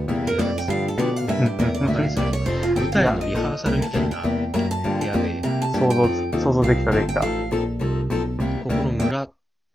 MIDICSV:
0, 0, Header, 1, 5, 480
1, 0, Start_track
1, 0, Tempo, 297177
1, 142, Time_signature, 4, 2, 24, 8
1, 14714, End_track
2, 0, Start_track
2, 0, Title_t, "Steel-string acoustic guitar"
2, 0, Program_c, 0, 25
2, 440, Note_on_c, 0, 70, 89
2, 626, Note_off_c, 0, 70, 0
2, 634, Note_on_c, 0, 74, 89
2, 897, Note_off_c, 0, 74, 0
2, 934, Note_on_c, 0, 79, 107
2, 1113, Note_off_c, 0, 79, 0
2, 1133, Note_on_c, 0, 77, 90
2, 1386, Note_off_c, 0, 77, 0
2, 1427, Note_on_c, 0, 69, 81
2, 1599, Note_off_c, 0, 69, 0
2, 1606, Note_on_c, 0, 74, 79
2, 1879, Note_off_c, 0, 74, 0
2, 1879, Note_on_c, 0, 77, 117
2, 2065, Note_off_c, 0, 77, 0
2, 2083, Note_on_c, 0, 76, 89
2, 2341, Note_off_c, 0, 76, 0
2, 2358, Note_on_c, 0, 67, 51
2, 2544, Note_off_c, 0, 67, 0
2, 2577, Note_on_c, 0, 70, 78
2, 2819, Note_on_c, 0, 74, 88
2, 2828, Note_off_c, 0, 70, 0
2, 3030, Note_off_c, 0, 74, 0
2, 3030, Note_on_c, 0, 76, 82
2, 3288, Note_off_c, 0, 76, 0
2, 3288, Note_on_c, 0, 77, 105
2, 3488, Note_off_c, 0, 77, 0
2, 3497, Note_on_c, 0, 74, 90
2, 3758, Note_off_c, 0, 74, 0
2, 3764, Note_on_c, 0, 73, 100
2, 3966, Note_off_c, 0, 73, 0
2, 3970, Note_on_c, 0, 72, 88
2, 4243, Note_off_c, 0, 72, 0
2, 4247, Note_on_c, 0, 65, 86
2, 4371, Note_off_c, 0, 65, 0
2, 4460, Note_on_c, 0, 79, 90
2, 4710, Note_off_c, 0, 79, 0
2, 4716, Note_on_c, 0, 77, 77
2, 5172, Note_off_c, 0, 77, 0
2, 5185, Note_on_c, 0, 75, 86
2, 5833, Note_off_c, 0, 75, 0
2, 5909, Note_on_c, 0, 82, 96
2, 6166, Note_off_c, 0, 82, 0
2, 6172, Note_on_c, 0, 81, 99
2, 6620, Note_off_c, 0, 81, 0
2, 6643, Note_on_c, 0, 79, 81
2, 7283, Note_off_c, 0, 79, 0
2, 7329, Note_on_c, 0, 82, 90
2, 7599, Note_off_c, 0, 82, 0
2, 7605, Note_on_c, 0, 81, 109
2, 8056, Note_off_c, 0, 81, 0
2, 8096, Note_on_c, 0, 79, 95
2, 8730, Note_off_c, 0, 79, 0
2, 8774, Note_on_c, 0, 82, 92
2, 9045, Note_off_c, 0, 82, 0
2, 9071, Note_on_c, 0, 81, 94
2, 9510, Note_off_c, 0, 81, 0
2, 9535, Note_on_c, 0, 79, 94
2, 10170, Note_off_c, 0, 79, 0
2, 10722, Note_on_c, 0, 77, 77
2, 11416, Note_off_c, 0, 77, 0
2, 11446, Note_on_c, 0, 79, 107
2, 11647, Note_off_c, 0, 79, 0
2, 11664, Note_on_c, 0, 77, 89
2, 12108, Note_off_c, 0, 77, 0
2, 14531, Note_on_c, 0, 79, 92
2, 14714, Note_off_c, 0, 79, 0
2, 14714, End_track
3, 0, Start_track
3, 0, Title_t, "Steel-string acoustic guitar"
3, 0, Program_c, 1, 25
3, 135, Note_on_c, 1, 48, 73
3, 135, Note_on_c, 1, 55, 68
3, 148, Note_on_c, 1, 58, 76
3, 148, Note_on_c, 1, 64, 75
3, 150, Note_on_c, 1, 67, 81
3, 446, Note_off_c, 1, 48, 0
3, 446, Note_off_c, 1, 55, 0
3, 453, Note_off_c, 1, 58, 0
3, 453, Note_off_c, 1, 64, 0
3, 453, Note_off_c, 1, 67, 0
3, 624, Note_on_c, 1, 48, 82
3, 626, Note_on_c, 1, 58, 85
3, 632, Note_on_c, 1, 64, 96
3, 633, Note_on_c, 1, 55, 92
3, 635, Note_on_c, 1, 67, 92
3, 792, Note_off_c, 1, 48, 0
3, 792, Note_off_c, 1, 58, 0
3, 796, Note_off_c, 1, 55, 0
3, 796, Note_off_c, 1, 64, 0
3, 797, Note_off_c, 1, 67, 0
3, 1092, Note_on_c, 1, 50, 62
3, 1104, Note_on_c, 1, 53, 69
3, 1108, Note_on_c, 1, 59, 70
3, 1111, Note_on_c, 1, 62, 68
3, 1123, Note_on_c, 1, 67, 68
3, 1404, Note_off_c, 1, 50, 0
3, 1410, Note_off_c, 1, 53, 0
3, 1412, Note_off_c, 1, 59, 0
3, 1413, Note_off_c, 1, 62, 0
3, 1419, Note_off_c, 1, 67, 0
3, 1584, Note_on_c, 1, 50, 89
3, 1586, Note_on_c, 1, 53, 82
3, 1589, Note_on_c, 1, 62, 89
3, 1592, Note_on_c, 1, 59, 84
3, 1599, Note_on_c, 1, 67, 98
3, 1751, Note_off_c, 1, 50, 0
3, 1752, Note_off_c, 1, 53, 0
3, 1753, Note_off_c, 1, 62, 0
3, 1755, Note_off_c, 1, 59, 0
3, 1759, Note_off_c, 1, 67, 0
3, 2055, Note_on_c, 1, 48, 65
3, 2067, Note_on_c, 1, 55, 73
3, 2070, Note_on_c, 1, 58, 71
3, 2079, Note_on_c, 1, 64, 76
3, 2085, Note_on_c, 1, 67, 77
3, 2365, Note_off_c, 1, 48, 0
3, 2371, Note_off_c, 1, 55, 0
3, 2373, Note_off_c, 1, 58, 0
3, 2377, Note_off_c, 1, 64, 0
3, 2380, Note_off_c, 1, 67, 0
3, 2562, Note_on_c, 1, 48, 80
3, 2566, Note_on_c, 1, 55, 85
3, 2575, Note_on_c, 1, 58, 86
3, 2576, Note_on_c, 1, 64, 94
3, 2576, Note_on_c, 1, 67, 92
3, 2720, Note_off_c, 1, 48, 0
3, 2722, Note_off_c, 1, 55, 0
3, 2726, Note_off_c, 1, 58, 0
3, 2726, Note_off_c, 1, 64, 0
3, 2727, Note_off_c, 1, 67, 0
3, 3027, Note_on_c, 1, 48, 59
3, 3029, Note_on_c, 1, 55, 62
3, 3040, Note_on_c, 1, 58, 61
3, 3047, Note_on_c, 1, 67, 60
3, 3048, Note_on_c, 1, 64, 68
3, 3331, Note_off_c, 1, 48, 0
3, 3332, Note_off_c, 1, 55, 0
3, 3337, Note_off_c, 1, 58, 0
3, 3341, Note_off_c, 1, 64, 0
3, 3341, Note_off_c, 1, 67, 0
3, 3503, Note_on_c, 1, 55, 86
3, 3503, Note_on_c, 1, 58, 91
3, 3505, Note_on_c, 1, 48, 80
3, 3519, Note_on_c, 1, 64, 84
3, 3523, Note_on_c, 1, 67, 78
3, 3670, Note_off_c, 1, 55, 0
3, 3670, Note_off_c, 1, 58, 0
3, 3671, Note_off_c, 1, 48, 0
3, 3678, Note_off_c, 1, 64, 0
3, 3680, Note_off_c, 1, 67, 0
3, 3990, Note_on_c, 1, 53, 69
3, 3993, Note_on_c, 1, 60, 71
3, 4004, Note_on_c, 1, 69, 72
3, 4008, Note_on_c, 1, 63, 74
3, 4292, Note_off_c, 1, 53, 0
3, 4294, Note_off_c, 1, 60, 0
3, 4299, Note_off_c, 1, 69, 0
3, 4301, Note_off_c, 1, 63, 0
3, 4460, Note_on_c, 1, 60, 88
3, 4468, Note_on_c, 1, 53, 77
3, 4469, Note_on_c, 1, 63, 81
3, 4481, Note_on_c, 1, 69, 90
3, 4628, Note_off_c, 1, 60, 0
3, 4632, Note_off_c, 1, 53, 0
3, 4633, Note_off_c, 1, 63, 0
3, 4639, Note_off_c, 1, 69, 0
3, 4937, Note_on_c, 1, 53, 59
3, 4947, Note_on_c, 1, 60, 61
3, 4955, Note_on_c, 1, 63, 67
3, 4960, Note_on_c, 1, 69, 69
3, 5245, Note_off_c, 1, 53, 0
3, 5251, Note_off_c, 1, 60, 0
3, 5255, Note_off_c, 1, 63, 0
3, 5257, Note_off_c, 1, 69, 0
3, 5414, Note_on_c, 1, 53, 79
3, 5419, Note_on_c, 1, 60, 80
3, 5421, Note_on_c, 1, 63, 82
3, 5431, Note_on_c, 1, 69, 93
3, 5585, Note_off_c, 1, 53, 0
3, 5587, Note_off_c, 1, 60, 0
3, 5588, Note_off_c, 1, 63, 0
3, 5593, Note_off_c, 1, 69, 0
3, 5912, Note_on_c, 1, 48, 66
3, 5913, Note_on_c, 1, 55, 68
3, 5916, Note_on_c, 1, 58, 74
3, 5917, Note_on_c, 1, 64, 72
3, 5923, Note_on_c, 1, 67, 75
3, 6213, Note_off_c, 1, 48, 0
3, 6214, Note_off_c, 1, 55, 0
3, 6215, Note_off_c, 1, 58, 0
3, 6215, Note_off_c, 1, 64, 0
3, 6219, Note_off_c, 1, 67, 0
3, 6354, Note_on_c, 1, 48, 90
3, 6367, Note_on_c, 1, 55, 81
3, 6370, Note_on_c, 1, 58, 91
3, 6379, Note_on_c, 1, 64, 92
3, 6387, Note_on_c, 1, 67, 88
3, 6535, Note_off_c, 1, 48, 0
3, 6541, Note_off_c, 1, 55, 0
3, 6543, Note_off_c, 1, 58, 0
3, 6547, Note_off_c, 1, 64, 0
3, 6551, Note_off_c, 1, 67, 0
3, 6838, Note_on_c, 1, 48, 64
3, 6849, Note_on_c, 1, 55, 69
3, 6856, Note_on_c, 1, 58, 69
3, 6860, Note_on_c, 1, 67, 67
3, 6861, Note_on_c, 1, 64, 65
3, 7156, Note_off_c, 1, 48, 0
3, 7161, Note_off_c, 1, 55, 0
3, 7165, Note_off_c, 1, 58, 0
3, 7167, Note_off_c, 1, 64, 0
3, 7167, Note_off_c, 1, 67, 0
3, 7326, Note_on_c, 1, 48, 80
3, 7339, Note_on_c, 1, 55, 76
3, 7343, Note_on_c, 1, 58, 87
3, 7356, Note_on_c, 1, 67, 92
3, 7357, Note_on_c, 1, 64, 84
3, 7501, Note_off_c, 1, 48, 0
3, 7507, Note_off_c, 1, 55, 0
3, 7509, Note_off_c, 1, 58, 0
3, 7516, Note_off_c, 1, 64, 0
3, 7516, Note_off_c, 1, 67, 0
3, 7816, Note_on_c, 1, 50, 71
3, 7820, Note_on_c, 1, 53, 65
3, 7820, Note_on_c, 1, 58, 76
3, 7825, Note_on_c, 1, 62, 67
3, 7833, Note_on_c, 1, 67, 76
3, 8125, Note_off_c, 1, 50, 0
3, 8127, Note_off_c, 1, 53, 0
3, 8127, Note_off_c, 1, 58, 0
3, 8129, Note_off_c, 1, 62, 0
3, 8133, Note_off_c, 1, 67, 0
3, 8285, Note_on_c, 1, 50, 84
3, 8292, Note_on_c, 1, 53, 78
3, 8298, Note_on_c, 1, 58, 89
3, 8307, Note_on_c, 1, 62, 90
3, 8316, Note_on_c, 1, 67, 93
3, 8460, Note_off_c, 1, 50, 0
3, 8463, Note_off_c, 1, 53, 0
3, 8467, Note_off_c, 1, 58, 0
3, 8471, Note_off_c, 1, 62, 0
3, 8476, Note_off_c, 1, 67, 0
3, 8793, Note_on_c, 1, 55, 63
3, 8798, Note_on_c, 1, 48, 60
3, 8807, Note_on_c, 1, 58, 59
3, 8808, Note_on_c, 1, 64, 67
3, 8810, Note_on_c, 1, 67, 69
3, 9093, Note_off_c, 1, 55, 0
3, 9096, Note_off_c, 1, 48, 0
3, 9100, Note_off_c, 1, 58, 0
3, 9101, Note_off_c, 1, 64, 0
3, 9102, Note_off_c, 1, 67, 0
3, 9264, Note_on_c, 1, 48, 82
3, 9268, Note_on_c, 1, 58, 80
3, 9274, Note_on_c, 1, 55, 89
3, 9275, Note_on_c, 1, 64, 89
3, 9279, Note_on_c, 1, 67, 89
3, 9430, Note_off_c, 1, 48, 0
3, 9432, Note_off_c, 1, 58, 0
3, 9435, Note_off_c, 1, 55, 0
3, 9435, Note_off_c, 1, 64, 0
3, 9437, Note_off_c, 1, 67, 0
3, 9746, Note_on_c, 1, 53, 71
3, 9751, Note_on_c, 1, 60, 70
3, 9755, Note_on_c, 1, 63, 68
3, 9767, Note_on_c, 1, 69, 81
3, 10050, Note_off_c, 1, 53, 0
3, 10052, Note_off_c, 1, 60, 0
3, 10054, Note_off_c, 1, 63, 0
3, 10060, Note_off_c, 1, 69, 0
3, 10216, Note_on_c, 1, 53, 92
3, 10224, Note_on_c, 1, 60, 82
3, 10227, Note_on_c, 1, 69, 88
3, 10228, Note_on_c, 1, 63, 81
3, 10386, Note_off_c, 1, 53, 0
3, 10390, Note_off_c, 1, 60, 0
3, 10392, Note_off_c, 1, 63, 0
3, 10392, Note_off_c, 1, 69, 0
3, 10690, Note_on_c, 1, 53, 62
3, 10703, Note_on_c, 1, 60, 67
3, 10706, Note_on_c, 1, 63, 65
3, 10713, Note_on_c, 1, 69, 68
3, 11002, Note_off_c, 1, 53, 0
3, 11008, Note_off_c, 1, 60, 0
3, 11010, Note_off_c, 1, 63, 0
3, 11013, Note_off_c, 1, 69, 0
3, 11169, Note_on_c, 1, 53, 80
3, 11175, Note_on_c, 1, 63, 85
3, 11177, Note_on_c, 1, 60, 84
3, 11192, Note_on_c, 1, 69, 88
3, 11343, Note_off_c, 1, 53, 0
3, 11346, Note_off_c, 1, 60, 0
3, 11346, Note_off_c, 1, 63, 0
3, 11354, Note_off_c, 1, 69, 0
3, 11653, Note_on_c, 1, 53, 71
3, 11660, Note_on_c, 1, 60, 70
3, 11662, Note_on_c, 1, 63, 74
3, 11664, Note_on_c, 1, 69, 80
3, 11963, Note_off_c, 1, 53, 0
3, 11967, Note_off_c, 1, 60, 0
3, 11968, Note_off_c, 1, 63, 0
3, 11969, Note_off_c, 1, 69, 0
3, 12131, Note_on_c, 1, 53, 79
3, 12150, Note_on_c, 1, 60, 82
3, 12152, Note_on_c, 1, 63, 87
3, 12153, Note_on_c, 1, 69, 100
3, 12303, Note_off_c, 1, 53, 0
3, 12313, Note_off_c, 1, 60, 0
3, 12314, Note_off_c, 1, 63, 0
3, 12315, Note_off_c, 1, 69, 0
3, 12588, Note_on_c, 1, 53, 62
3, 12609, Note_on_c, 1, 60, 67
3, 12615, Note_on_c, 1, 63, 68
3, 12615, Note_on_c, 1, 69, 74
3, 12911, Note_off_c, 1, 53, 0
3, 12922, Note_off_c, 1, 60, 0
3, 12925, Note_off_c, 1, 63, 0
3, 12925, Note_off_c, 1, 69, 0
3, 13087, Note_on_c, 1, 53, 79
3, 13092, Note_on_c, 1, 60, 84
3, 13107, Note_on_c, 1, 63, 94
3, 13112, Note_on_c, 1, 69, 98
3, 13262, Note_off_c, 1, 53, 0
3, 13264, Note_off_c, 1, 60, 0
3, 13272, Note_off_c, 1, 63, 0
3, 13274, Note_off_c, 1, 69, 0
3, 13566, Note_on_c, 1, 48, 69
3, 13574, Note_on_c, 1, 58, 71
3, 13578, Note_on_c, 1, 55, 66
3, 13589, Note_on_c, 1, 64, 77
3, 13590, Note_on_c, 1, 67, 74
3, 13880, Note_off_c, 1, 48, 0
3, 13885, Note_off_c, 1, 58, 0
3, 13887, Note_off_c, 1, 55, 0
3, 13892, Note_off_c, 1, 64, 0
3, 13892, Note_off_c, 1, 67, 0
3, 14043, Note_on_c, 1, 48, 79
3, 14053, Note_on_c, 1, 58, 83
3, 14054, Note_on_c, 1, 55, 88
3, 14063, Note_on_c, 1, 64, 90
3, 14072, Note_on_c, 1, 67, 91
3, 14220, Note_off_c, 1, 48, 0
3, 14225, Note_off_c, 1, 58, 0
3, 14226, Note_off_c, 1, 55, 0
3, 14230, Note_off_c, 1, 64, 0
3, 14235, Note_off_c, 1, 67, 0
3, 14540, Note_on_c, 1, 48, 60
3, 14554, Note_on_c, 1, 55, 59
3, 14562, Note_on_c, 1, 58, 68
3, 14563, Note_on_c, 1, 64, 67
3, 14564, Note_on_c, 1, 67, 75
3, 14714, Note_off_c, 1, 48, 0
3, 14714, Note_off_c, 1, 55, 0
3, 14714, Note_off_c, 1, 58, 0
3, 14714, Note_off_c, 1, 64, 0
3, 14714, Note_off_c, 1, 67, 0
3, 14714, End_track
4, 0, Start_track
4, 0, Title_t, "Picked electric bass"
4, 0, Program_c, 2, 34
4, 131, Note_on_c, 2, 40, 79
4, 601, Note_off_c, 2, 40, 0
4, 621, Note_on_c, 2, 41, 88
4, 1086, Note_off_c, 2, 41, 0
4, 1103, Note_on_c, 2, 43, 84
4, 1567, Note_off_c, 2, 43, 0
4, 1578, Note_on_c, 2, 47, 92
4, 2044, Note_off_c, 2, 47, 0
4, 2073, Note_on_c, 2, 43, 78
4, 2532, Note_off_c, 2, 43, 0
4, 2564, Note_on_c, 2, 40, 84
4, 3017, Note_off_c, 2, 40, 0
4, 3025, Note_on_c, 2, 38, 79
4, 3487, Note_off_c, 2, 38, 0
4, 3514, Note_on_c, 2, 36, 85
4, 3965, Note_off_c, 2, 36, 0
4, 3974, Note_on_c, 2, 29, 78
4, 4442, Note_off_c, 2, 29, 0
4, 4452, Note_on_c, 2, 31, 85
4, 4920, Note_off_c, 2, 31, 0
4, 4943, Note_on_c, 2, 33, 78
4, 5397, Note_off_c, 2, 33, 0
4, 5407, Note_on_c, 2, 34, 84
4, 5670, Note_off_c, 2, 34, 0
4, 5905, Note_on_c, 2, 36, 85
4, 6160, Note_off_c, 2, 36, 0
4, 6394, Note_on_c, 2, 38, 86
4, 6645, Note_off_c, 2, 38, 0
4, 6852, Note_on_c, 2, 40, 80
4, 7320, Note_off_c, 2, 40, 0
4, 7336, Note_on_c, 2, 42, 87
4, 7802, Note_off_c, 2, 42, 0
4, 7840, Note_on_c, 2, 43, 78
4, 8088, Note_off_c, 2, 43, 0
4, 8310, Note_on_c, 2, 41, 89
4, 8769, Note_off_c, 2, 41, 0
4, 8784, Note_on_c, 2, 48, 81
4, 9247, Note_off_c, 2, 48, 0
4, 9276, Note_on_c, 2, 43, 90
4, 9732, Note_off_c, 2, 43, 0
4, 9755, Note_on_c, 2, 41, 80
4, 10212, Note_off_c, 2, 41, 0
4, 10221, Note_on_c, 2, 39, 88
4, 10685, Note_off_c, 2, 39, 0
4, 10698, Note_on_c, 2, 36, 85
4, 11164, Note_off_c, 2, 36, 0
4, 11179, Note_on_c, 2, 31, 92
4, 11644, Note_off_c, 2, 31, 0
4, 11672, Note_on_c, 2, 33, 82
4, 12131, Note_off_c, 2, 33, 0
4, 12144, Note_on_c, 2, 34, 88
4, 12607, Note_off_c, 2, 34, 0
4, 12622, Note_on_c, 2, 36, 78
4, 13074, Note_off_c, 2, 36, 0
4, 13084, Note_on_c, 2, 35, 85
4, 13538, Note_off_c, 2, 35, 0
4, 13547, Note_on_c, 2, 36, 83
4, 13820, Note_off_c, 2, 36, 0
4, 14042, Note_on_c, 2, 38, 84
4, 14516, Note_off_c, 2, 38, 0
4, 14528, Note_on_c, 2, 40, 84
4, 14714, Note_off_c, 2, 40, 0
4, 14714, End_track
5, 0, Start_track
5, 0, Title_t, "Muted picked electric bass strokes"
5, 5697, Note_on_c, 9, 29, 38
5, 5859, Note_off_c, 9, 29, 0
5, 6197, Note_on_c, 9, 29, 37
5, 6358, Note_off_c, 9, 29, 0
5, 6662, Note_on_c, 9, 29, 41
5, 6823, Note_off_c, 9, 29, 0
5, 8107, Note_on_c, 9, 29, 42
5, 8269, Note_off_c, 9, 29, 0
5, 13845, Note_on_c, 9, 29, 42
5, 14007, Note_off_c, 9, 29, 0
5, 14714, End_track
0, 0, End_of_file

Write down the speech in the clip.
映画です。わかりづらいな。舞台のリハーサルみたいな部屋で、想像つ、想像できた、できた。ここの村っ